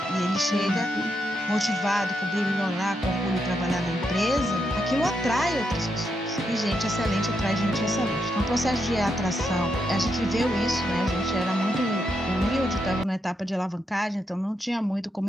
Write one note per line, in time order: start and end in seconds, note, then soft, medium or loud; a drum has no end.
0.00 0.32 E2 medium
0.00 0.33 B2 medium
0.00 0.33 E3 medium
0.00 0.36 E5 loud
0.34 0.67 D3 medium
0.34 0.67 A3 loud
0.34 0.68 D4 loud
0.34 0.70 D5 medium
0.68 1.00 D3 medium
0.68 1.00 A3 medium
0.68 1.01 D4 loud
0.68 2.66 F#5 medium
1.01 1.34 D3 medium
1.01 1.35 A3 medium
1.01 1.35 D4 medium
1.35 1.67 D3 medium
1.35 1.68 A3 medium
1.35 1.68 D4 medium
1.68 2.00 D3 medium
1.68 2.01 A3 loud
1.68 2.01 D4 loud
2.01 2.34 D3 medium
2.01 2.35 A3 medium
2.01 2.36 D4 loud
2.36 2.68 D3 medium
2.36 2.69 A3 medium
2.36 2.70 D4 medium
2.69 3.01 D3 medium
2.69 3.01 A3 medium
2.69 3.02 D4 medium
3.03 3.90 B1 loud
3.03 3.37 B2 medium
3.03 3.36 B2 loud
3.03 3.37 F#3 loud
3.03 3.36 F#3 loud
3.03 3.37 B3 loud
3.03 3.30 D#4 loud
3.03 3.37 D#4 loud
3.03 3.30 F#4 loud
3.03 3.35 F#4 loud
3.03 3.30 B4 loud
3.03 3.30 D#5 loud
3.03 kick loud
3.03 cowbell loud
3.03 crash medium
3.36 3.69 B2 medium
3.36 3.70 F#3 medium
3.36 3.70 B3 medium
3.36 3.70 B3 soft
3.36 3.63 D#4 medium
3.36 3.71 D#4 soft
3.36 3.63 F#4 medium
3.36 3.70 F#4 medium
3.36 3.64 B4 medium
3.36 3.64 D#5 loud
3.36 crash medium
3.70 4.03 B2 medium
3.70 4.04 F#3 medium
3.70 4.04 B3 loud
3.70 4.04 B3 medium
3.70 3.97 D#4 medium
3.70 4.04 D#4 medium
3.70 3.97 F#4 medium
3.70 4.02 F#4 medium
3.70 3.97 B4 medium
3.70 3.98 D#5 medium
3.70 snare loud
3.70 cowbell medium
3.70 crash medium
4.03 4.33 B1 medium
4.03 4.36 B2 medium
4.03 4.36 F#3 medium
4.03 4.37 B3 medium
4.03 4.37 B3 soft
4.03 4.31 D#4 medium
4.03 4.38 D#4 soft
4.03 4.37 F#4 medium
4.03 4.31 F#4 medium
4.03 4.31 B4 medium
4.03 5.07 D#5 loud
4.03 4.31 D#5 medium
4.03 kick medium
4.03 crash medium
4.36 4.66 D#2 loud
4.36 4.69 B2 loud
4.36 5.05 B2 medium
4.36 4.70 F#3 loud
4.36 5.02 F#3 medium
4.36 4.71 B3 loud
4.36 5.02 B3 medium
4.36 4.65 D#4 medium
4.36 5.04 D#4 medium
4.36 4.65 F#4 medium
4.36 5.05 F#4 medium
4.36 4.65 B4 medium
4.36 4.65 D#5 medium
4.36 kick loud
4.36 cowbell medium
4.36 crash medium
4.54 snare soft
4.70 5.57 B1 medium
4.70 5.03 B2 medium
4.70 5.03 F#3 medium
4.70 5.04 B3 medium
4.70 4.98 D#4 loud
4.70 4.98 F#4 medium
4.70 4.98 B4 medium
4.70 4.98 D#5 loud
4.70 kick medium
4.70 crash medium
5.03 5.37 B2 medium
5.03 5.71 F#3 medium
5.03 5.38 F#3 medium
5.03 5.71 B3 medium
5.03 5.38 B3 loud
5.03 5.31 D#4 loud
5.03 5.72 D#4 medium
5.03 5.31 F#4 medium
5.03 5.72 F#4 medium
5.03 5.31 B4 loud
5.03 5.37 B4 medium
5.03 5.31 D#5 loud
5.03 snare loud
5.03 cowbell medium
5.03 crash medium
5.38 5.70 B2 medium
5.38 5.70 F#3 medium
5.38 5.70 B3 medium
5.38 5.65 D#4 medium
5.38 5.65 F#4 medium
5.38 5.65 B4 medium
5.38 5.70 B4 medium
5.38 5.65 D#5 medium
5.38 crash medium
5.71 6.01 A1 loud
5.71 6.05 A2 medium
5.71 6.04 A2 loud
5.71 6.05 E3 medium
5.71 6.05 E3 loud
5.71 6.06 A3 medium
5.71 6.05 A3 loud
5.71 6.06 C#4 medium
5.71 5.98 E4 loud
5.71 6.04 E4 medium
5.71 5.99 A4 medium
5.71 5.99 C#5 medium
5.71 5.99 E5 loud
5.71 kick loud
5.71 cowbell loud
5.71 crash medium
6.05 6.37 A2 medium
6.05 6.39 E3 loud
6.05 6.39 A3 medium
6.05 6.39 C#4 medium
6.05 6.39 E4 medium
6.05 6.32 E4 medium
6.05 6.32 A4 medium
6.05 6.32 C#5 medium
6.05 6.32 E5 loud
6.05 crash medium
6.09 6.38 A3 medium
6.38 6.71 A2 medium
6.38 6.72 E3 medium
6.38 6.73 A3 medium
6.38 6.72 A3 loud
6.38 6.73 C#4 medium
6.38 6.66 E4 medium
6.38 6.71 E4 medium
6.38 6.66 A4 medium
6.38 6.66 C#5 medium
6.38 6.66 E5 medium
6.38 snare loud
6.38 cowbell medium
6.38 crash medium
6.71 7.01 A1 loud
6.71 7.04 A2 medium
6.71 7.06 E3 medium
6.71 7.06 A3 medium
6.71 7.07 C#4 soft
6.71 7.06 E4 medium
6.71 6.99 E4 medium
6.71 6.99 A4 medium
6.71 6.99 C#5 medium
6.71 7.69 E5 loud
6.71 6.99 E5 medium
6.71 kick medium
6.71 crash medium
6.76 7.06 A3 soft
7.05 7.34 A1 medium
7.05 7.38 A2 loud
7.05 7.73 A2 medium
7.05 7.40 E3 loud
7.05 7.72 E3 medium
7.05 7.39 A3 loud
7.05 7.73 A3 medium
7.05 7.74 C#4 medium
7.05 7.33 E4 medium
7.05 7.76 E4 medium
7.05 7.33 A4 medium
7.05 7.33 C#5 medium
7.05 7.33 E5 medium
7.05 kick loud
7.05 cowbell loud
7.05 crash medium
7.39 8.26 A1 medium
7.39 7.72 A2 medium
7.39 7.73 E3 medium
7.39 7.73 A3 loud
7.39 7.66 E4 loud
7.39 7.66 A4 medium
7.39 7.66 C#5 medium
7.39 7.66 E5 loud
7.39 kick medium
7.39 crash medium
7.72 8.06 A2 medium
7.72 8.06 E3 medium
7.72 8.07 E3 medium
7.72 8.07 A3 medium
7.72 8.07 C#4 medium
7.72 8.00 E4 loud
7.72 8.06 E4 medium
7.72 8.00 A4 medium
7.72 8.05 C#5 medium
7.72 8.00 C#5 medium
7.72 8.00 E5 loud
7.72 snare loud
7.72 cowbell medium
7.72 crash medium
8.06 8.38 A2 medium
8.06 8.41 E3 loud
8.06 8.39 A3 loud
8.06 8.41 C#4 medium
8.06 8.33 E4 medium
8.06 8.40 E4 medium
8.06 8.33 A4 medium
8.06 8.37 C#5 medium
8.06 8.33 C#5 medium
8.06 8.33 E5 medium
8.06 crash medium
8.10 8.41 A3 soft
8.39 9.26 E1 loud
8.39 8.73 E2 medium
8.39 8.73 E2 loud
8.39 8.73 B2 loud
8.39 8.74 B2 medium
8.39 8.74 E3 medium
8.39 8.74 E3 loud
8.39 8.74 G#3 medium
8.39 8.74 B3 medium
8.39 8.66 E4 loud
8.39 8.72 E4 loud
8.39 8.67 G#4 medium
8.39 8.67 B4 medium
8.39 8.67 E5 loud
8.39 kick loud
8.39 cowbell medium
8.39 crash medium
8.73 9.07 E2 medium
8.73 9.07 B2 medium
8.73 9.08 E3 loud
8.73 9.05 E3 soft
8.73 9.06 G#3 medium
8.73 9.08 B3 medium
8.73 9.00 E4 loud
8.73 9.07 E4 medium
8.73 9.00 G#4 medium
8.73 9.00 B4 medium
8.73 9.00 E5 loud
8.73 crash medium
9.06 9.41 E2 medium
9.06 9.41 B2 loud
9.06 9.40 E3 medium
9.06 9.42 E3 loud
9.06 9.41 G#3 medium
9.06 9.41 B3 medium
9.06 9.34 E4 medium
9.06 9.39 E4 medium
9.06 9.34 G#4 medium
9.06 9.34 B4 medium
9.06 9.34 E5 loud
9.06 snare loud
9.06 cowbell medium
9.06 crash medium
9.40 9.69 E1 loud
9.40 9.73 E2 medium
9.40 9.74 B2 medium
9.40 9.74 E3 loud
9.40 9.74 E3 soft
9.40 9.75 G#3 soft
9.40 9.75 B3 soft
9.40 9.67 E4 medium
9.40 9.74 E4 medium
9.40 9.67 G#4 medium
9.40 9.67 B4 medium
9.40 10.03 C#5 loud
9.40 9.67 E5 medium
9.40 kick medium
9.40 crash medium
9.73 10.03 G#1 loud
9.73 10.41 E2 medium
9.73 10.06 E2 loud
9.73 10.07 B2 loud
9.73 10.42 B2 medium
9.73 10.07 E3 loud
9.73 10.39 E3 medium
9.73 10.40 G#3 medium
9.73 10.42 B3 medium
9.73 10.00 E4 medium
9.73 10.42 E4 loud
9.73 10.00 G#4 medium
9.73 10.00 B4 medium
9.73 10.01 E5 medium
9.73 kick loud
9.73 cowbell loud
9.73 crash medium
9.90 snare soft
10.07 10.93 E1 medium
10.07 10.40 E2 medium
10.07 10.41 B2 medium
10.07 10.42 E3 medium
10.07 10.34 E4 loud
10.07 10.34 G#4 loud
10.07 10.34 B4 medium
10.07 10.34 E5 loud
10.07 kick medium
10.07 crash medium
10.40 10.74 E2 medium
10.40 10.74 B2 medium
10.40 10.74 E3 medium
10.40 10.75 G#3 medium
10.40 10.74 B3 medium
10.40 10.68 E4 loud
10.40 10.68 G#4 medium
10.40 11.04 B4 medium
10.40 10.68 B4 medium
10.40 10.68 E5 loud
10.40 snare loud
10.40 cowbell medium
10.40 crash medium
10.44 10.74 E4 medium
10.74 11.06 E2 medium
10.74 11.06 B2 medium
10.74 11.07 E3 medium
10.74 11.08 G#3 soft
10.74 11.09 B3 soft
10.74 11.01 E4 medium
10.74 11.08 E4 soft
10.74 11.01 G#4 medium
10.74 11.02 B4 medium
10.74 11.01 E5 medium
10.74 crash medium
10.78 11.08 E3 soft
11.07 11.36 E1 loud
11.07 11.41 E2 loud
11.07 11.42 E2 medium
11.07 11.41 B2 loud
11.07 11.42 B2 medium
11.07 11.42 E3 medium
11.07 11.42 E3 loud
11.07 11.42 G#3 medium
11.07 11.42 B3 medium
11.07 11.35 E4 medium
11.07 11.41 E4 medium
11.07 11.35 G#4 medium
11.07 11.35 B4 medium
11.07 13.03 E5 loud
11.07 11.35 E5 loud
11.07 kick loud
11.07 cowbell loud
11.07 crash medium
11.40 11.74 E2 medium
11.40 11.75 B2 medium
11.40 11.75 E3 medium
11.40 11.74 G#3 soft
11.40 11.75 B3 medium
11.40 11.68 E4 medium
11.40 11.75 E4 medium
11.40 11.68 G#4 medium
11.40 11.68 B4 medium
11.40 11.68 E5 medium
11.40 crash medium
11.45 11.73 E3 soft
11.73 12.07 E2 loud
11.73 12.08 B2 medium
11.73 12.41 E3 medium
11.73 12.09 E3 loud
11.73 12.42 G#3 medium
11.73 12.43 B3 medium
11.73 12.01 E4 medium
11.73 12.01 G#4 medium
11.73 12.02 B4 medium
11.73 12.01 E5 medium
11.73 snare loud
11.73 cowbell medium
11.73 crash medium
11.78 12.43 E4 medium
12.06 12.37 E1 loud
12.06 12.41 E2 medium
12.06 12.42 B2 medium
12.06 12.42 E3 medium
12.06 12.35 E4 medium
12.06 12.34 G#4 medium
12.06 12.35 B4 medium
12.06 12.35 E5 medium
12.06 kick medium
12.06 crash medium
12.41 12.71 E1 medium
12.41 13.03 E2 medium
12.41 12.75 E2 medium
12.41 13.03 B2 medium
12.41 12.76 B2 medium
12.41 13.03 E3 medium
12.41 12.77 E3 loud
12.41 13.03 G#3 loud
12.41 13.03 B3 loud
12.41 12.68 E4 medium
12.41 13.03 E4 medium
12.41 12.68 G#4 medium
12.41 12.69 B4 medium
12.41 12.69 E5 medium
12.41 kick loud
12.41 cowbell loud
12.41 crash medium
12.75 13.03 E1 medium
12.75 13.03 E2 medium
12.75 13.03 B2 medium
12.75 13.03 E3 medium
12.75 13.02 E4 loud
12.75 13.02 G#4 loud
12.75 13.02 B4 loud
12.75 13.02 E5 loud
12.75 kick medium
12.75 crash medium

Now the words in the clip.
E ele chega uhum. motivado, com brilho no olhar, com orgulho de trabalhar na empresa, aquilo atrai outras pessoas. E gente excelente atrai gente excelente. Então, o processo de atração, a gente viveu isso, né? A gente era muito humilde, estava na etapa de alavancagem, então não tinha muito como